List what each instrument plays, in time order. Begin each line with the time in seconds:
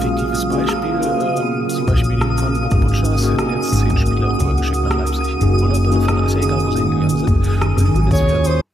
Already playing: fingered electric bass A#1, ambient pad C#3 F#3 F5, tine electric piano F4 F#4 G#4, synth texture D#6
0.00 tine electric piano A#3 C#4 F4 F#4 G#4, ambient pad A#3, shaker
0.18 shaker
0.34 shaker
0.50 tine electric piano A#3 C#4 F4 F#4, shaker
0.54 tine electric piano G#4
0.69 cross-stick, shaker
0.98 tine electric piano A#3 C#4 F4
1.03 tine electric piano F#4 G#4, shaker
1.20 shaker
1.36 shaker
1.70 shaker
1.88 fingered electric bass A#1, kick, shaker
2.04 shaker
2.21 cross-stick, shaker
2.38 shaker
2.55 shaker
2.70 fingered electric bass G#1, tine electric piano A#3 C#4 D#4 F#4 G#4, ambient pad F#4, kick, shaker
2.88 shaker
3.05 shaker
3.20 tine electric piano A#3 C#4 D#4 F#4, shaker
3.24 tine electric piano G#4
3.39 cross-stick, shaker
3.69 fingered electric bass G#1, tine electric piano A#3 C#4 D#4, shaker
3.75 tine electric piano F#4 G#4
3.90 kick, shaker
4.06 shaker
4.40 fingered electric bass C#2, kick, shaker
4.57 shaker
4.74 shaker
4.91 cross-stick, shaker
5.07 shaker
5.24 shaker
5.39 fingered electric bass F#1, ambient pad D#3 G#4, tine electric piano A#3 C#4 D#4 F#4, shaker
5.43 tine electric piano G#4
5.58 shaker
5.74 shaker
5.90 tine electric piano A#3 C#4 D#4 F#4, shaker
5.94 tine electric piano G#4
6.08 cross-stick, shaker
6.39 tine electric piano A#3 C#4 D#4, shaker
6.44 tine electric piano F#4 G#4
6.60 shaker
6.76 shaker
7.09 fingered electric bass G#1, shaker
7.27 fingered electric bass F#1, kick, shaker
7.44 shaker
7.62 cross-stick, shaker
7.77 fingered electric bass F#1, shaker
7.94 fingered electric bass G#1, shaker
8.09 fingered electric bass D#2, ambient pad C#3 F#3 G#3 F5, tine electric piano A#3 C#4 F4 F#4, soprano saxophone C#5, kick, shaker
8.13 tine electric piano G#4
8.29 shaker
8.45 soprano saxophone C5, shaker